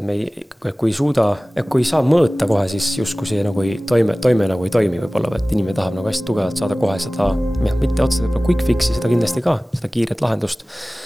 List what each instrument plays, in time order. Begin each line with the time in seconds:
0.36 analog synth pad A#2
0.71 analog synth pad C#4
0.94 analog synth pad F3
2.12 analog synth pad C5
2.60 analog synth pad G#4
5.31 analog synth pad C4
5.36 sub bass A#1
7.24 sub bass F1
7.55 sub bass A#1
8.80 sub bass A#1